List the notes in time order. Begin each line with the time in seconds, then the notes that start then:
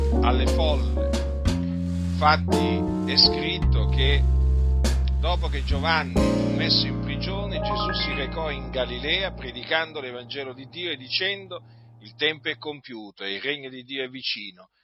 Already playing: C#2 F#3 A#3 F4 G#4
0.00 A#4
0.12 A#3 C#4 F#4
0.46 C5, brush sweep, snare, hi-hat pedal
0.97 C#5
1.13 snare
1.45 F2, brush sweep, snare
2.48 F#3 D#4 F4
2.52 A4, brush sweep, snare, hi-hat pedal
2.87 F#2
3.23 D#2 F4 A4
3.62 C2, brush sweep
4.84 brush sweep, snare, hi-hat pedal
5.70 F2
6.16 A#1 A#2 G#3 C#4 D#4 C5, kick, crash
7.55 D#5
7.62 G#5
7.70 C6
7.80 D#6
7.89 G#6
8.00 C7
8.12 D#7